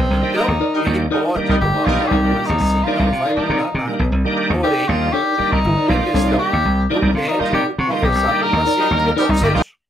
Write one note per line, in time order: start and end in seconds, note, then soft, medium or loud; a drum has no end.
0.00 0.35 C4 medium
0.10 0.20 C2 loud
0.22 0.48 D#3 medium
0.22 0.48 G3 medium
0.22 0.48 A#3 medium
0.22 0.48 D4 medium
0.36 0.82 D#4 medium
0.48 0.58 D#2 medium
0.60 0.78 D#4 medium
0.60 0.78 A#4 medium
0.60 0.79 D5 medium
0.73 0.81 G3 medium
0.73 0.81 D#4 medium
0.73 0.81 A#4 medium
0.84 1.06 D#2 loud
0.84 1.05 D#3 medium
0.84 1.06 G3 medium
0.84 1.06 A#3 medium
0.84 1.06 D4 medium
1.11 1.19 G3 medium
1.11 1.29 D#4 medium
1.11 1.19 D#4 medium
1.11 1.29 A#4 medium
1.11 1.19 A#4 medium
1.11 1.29 D5 medium
1.35 1.56 D#3 medium
1.35 1.56 G3 medium
1.35 1.57 A#3 medium
1.35 1.57 D4 loud
1.35 muted slap bass stroke soft
1.49 1.59 C2 medium
1.49 1.58 G3 medium
1.49 1.57 D#4 medium
1.49 1.57 A#4 medium
1.61 1.71 G1 medium
1.61 1.87 G4 loud
1.74 1.92 D#4 medium
1.74 1.92 A#4 medium
1.74 1.92 D5 medium
1.86 1.96 B1 medium
1.86 2.02 D#3 medium
1.86 2.02 G3 medium
1.86 2.19 G3 medium
1.86 2.02 A#3 medium
1.86 2.02 D4 medium
1.86 2.19 D#4 medium
1.86 2.10 F4 loud
1.86 2.19 A#4 loud
1.99 2.11 D#4 soft
1.99 2.11 A#4 medium
1.99 2.12 D5 medium
2.08 2.31 C2 loud
2.08 2.30 D#4 medium
2.08 2.48 G4 medium
2.12 2.30 A#4 medium
2.12 2.30 D5 medium
2.23 2.49 D#3 medium
2.23 2.50 G3 medium
2.23 2.50 A#3 medium
2.23 2.50 D4 medium
2.46 2.59 D#2 medium
2.46 2.85 D#4 loud
2.60 2.81 C2 medium
2.83 3.07 D#3 medium
2.83 3.07 G3 medium
2.83 3.08 A#3 medium
2.83 3.05 D#4 medium
2.83 3.35 F4 loud
2.88 3.08 D4 medium
2.88 3.05 A#4 medium
2.88 3.06 D5 medium
2.99 3.10 C2 medium
3.12 3.22 C3 medium
3.25 3.43 D#4 medium
3.25 3.43 A#4 medium
3.25 3.43 D5 loud
3.36 3.58 D#3 medium
3.36 3.58 G3 medium
3.36 3.58 A#3 medium
3.36 3.58 D4 medium
3.36 3.83 D#4 medium
3.36 muted slap bass stroke soft
3.50 3.60 C3 loud
3.50 3.65 D#4 medium
3.50 3.65 A#4 medium
3.50 3.64 D5 medium
3.74 3.85 C3 medium
3.87 4.03 D#3 medium
3.87 4.03 G3 medium
3.87 4.03 A#3 medium
3.87 4.04 D4 medium
3.99 4.10 B1 loud
4.12 4.22 C2 loud
4.25 4.51 D#3 medium
4.25 4.51 G3 medium
4.25 4.51 A#3 medium
4.25 4.52 D4 loud
4.50 4.60 D#2 medium
4.63 4.81 D#4 medium
4.63 4.90 G4 loud
4.63 4.82 A#4 medium
4.63 4.82 D5 medium
4.88 5.09 D#2 loud
4.88 5.09 D#3 medium
4.88 5.09 G3 medium
4.88 5.10 A#3 medium
4.88 5.10 D4 medium
4.88 5.15 F4 medium
5.13 5.33 D#4 medium
5.13 5.54 G4 loud
5.13 5.34 A#4 medium
5.13 5.34 D5 medium
5.38 5.59 D#3 medium
5.38 5.59 G3 medium
5.38 5.60 A#3 medium
5.38 5.60 D4 medium
5.38 muted slap bass stroke medium
5.52 5.62 C2 medium
5.52 5.90 D#4 medium
5.65 5.75 G1 loud
5.77 5.96 D#4 medium
5.77 5.95 A#4 medium
5.77 5.95 D5 medium
5.88 5.99 B1 medium
5.88 6.04 D#3 medium
5.88 6.04 G3 medium
5.88 6.05 A#3 medium
5.88 6.05 D4 medium
5.88 6.39 F4 loud
6.02 6.14 D#4 soft
6.02 6.15 A#4 soft
6.02 6.15 D5 medium
6.14 6.34 C2 loud
6.14 6.35 D#4 medium
6.14 6.35 A#4 medium
6.14 6.35 D5 loud
6.26 6.52 D#3 medium
6.26 6.53 G3 medium
6.26 6.53 A#3 medium
6.26 6.53 D4 medium
6.39 6.86 G4 loud
6.53 6.63 D#2 medium
6.65 6.85 C2 medium
6.90 7.10 D#3 medium
6.90 7.11 G3 medium
6.90 7.11 A#3 medium
6.90 7.11 D4 medium
6.90 7.08 D#4 medium
6.90 7.08 A#4 medium
6.90 7.09 D5 medium
7.02 7.12 C2 medium
7.14 7.25 C3 loud
7.14 7.29 F4 medium
7.27 7.42 D#4 medium
7.27 7.46 D#4 medium
7.27 7.46 A#4 medium
7.27 7.46 D5 medium
7.39 7.60 D#3 medium
7.39 7.61 G3 medium
7.39 7.61 A#3 medium
7.39 7.61 D#4 medium
7.39 7.53 F4 medium
7.39 muted slap bass stroke medium
7.53 7.63 C3 loud
7.53 7.68 D#4 soft
7.53 7.66 G4 medium
7.53 7.68 A#4 medium
7.53 7.67 D5 medium
7.78 7.88 C3 loud
7.78 7.93 F#4 medium
7.90 8.06 D#3 medium
7.90 8.06 G3 medium
7.90 8.06 A#3 medium
7.90 8.07 D#4 medium
7.90 8.04 F4 medium
8.02 8.15 B1 medium
8.02 8.43 G4 loud
8.15 8.26 C2 loud
8.28 8.54 D#3 medium
8.28 8.54 G3 medium
8.28 8.54 A#3 medium
8.28 8.55 D4 medium
8.42 9.14 A#4 loud
8.53 8.63 D#2 medium
8.66 8.84 D#4 medium
8.66 8.84 A#4 medium
8.66 8.85 D5 medium
8.79 8.87 G3 medium
8.79 8.87 D#4 medium
8.79 8.87 A#4 medium
8.91 9.11 D#2 loud
8.91 9.12 D#3 medium
8.91 9.12 G3 medium
8.91 9.12 A#3 medium
8.91 9.13 D4 medium
9.14 9.25 G3 medium
9.14 9.35 D#4 medium
9.14 9.20 A#4 medium
9.14 9.35 A#4 medium
9.14 9.35 D5 medium
9.18 9.26 D#4 medium
9.18 9.32 G4 loud
9.18 9.25 A#4 loud
9.29 9.39 C2 loud
9.29 9.46 D#4 medium
9.41 9.51 G1 loud
9.41 9.62 D#3 medium
9.41 9.62 G3 medium
9.41 9.62 A#3 medium
9.41 9.62 D4 loud
9.41 9.54 G4 medium
9.54 9.62 A#1 medium
9.54 9.62 G3 loud
9.54 9.62 D#4 medium
9.54 9.62 F4 medium
9.54 9.62 A#4 loud